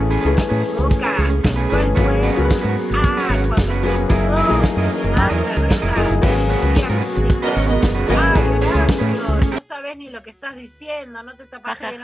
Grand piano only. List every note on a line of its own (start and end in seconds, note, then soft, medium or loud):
0.00 0.13 E3 medium
0.00 0.13 A3 medium
0.00 0.14 B3 medium
0.00 0.14 C#4 medium
0.00 0.14 G#4 medium
0.25 1.01 E3 medium
0.25 1.01 A3 medium
0.25 1.01 B3 medium
0.25 1.01 C#4 medium
0.25 1.01 G#4 medium
1.71 1.90 E3 medium
1.71 1.91 A3 medium
1.71 1.91 B3 medium
1.71 1.91 C#4 medium
1.71 1.91 G#4 medium
1.99 2.27 F#3 medium
1.99 2.27 A#3 medium
1.99 2.27 B3 medium
1.99 2.27 C#4 medium
1.99 2.27 G#4 loud
2.37 3.13 F#3 medium
2.37 3.13 B3 medium
2.37 3.14 C#4 medium
2.37 2.45 A#4 medium
2.45 3.17 B4 medium
3.83 4.03 F#3 medium
3.83 4.03 A#3 medium
3.83 4.03 B3 medium
3.83 4.03 C#4 medium
3.83 4.04 G#4 medium
4.09 4.39 F#3 medium
4.09 4.39 A#3 medium
4.09 4.39 D#4 medium
4.09 4.39 E4 medium
4.09 4.39 G#4 loud
4.48 5.25 F#3 medium
4.48 4.56 A3 medium
4.48 5.26 D#4 medium
4.48 5.26 E4 medium
4.48 5.26 G#4 medium
4.55 5.29 A#3 medium
5.96 6.15 F#3 medium
5.96 6.16 A#3 medium
5.96 6.15 D#4 medium
5.96 6.16 E4 medium
5.96 6.16 G#4 medium
6.22 6.98 F#3 medium
6.22 6.98 A#3 medium
6.22 6.98 B3 medium
6.22 6.99 C#4 medium
6.22 6.30 G4 medium
6.30 7.02 G#4 loud
8.09 8.28 F#3 medium
8.09 8.28 A#3 medium
8.09 8.28 B3 medium
8.09 8.28 C#4 medium
8.09 8.28 G#4 medium
8.36 9.11 E3 medium
8.36 9.11 A3 medium
8.36 9.11 B3 medium
8.36 9.12 C#4 medium
8.36 8.43 F#4 medium
8.43 9.15 G#4 loud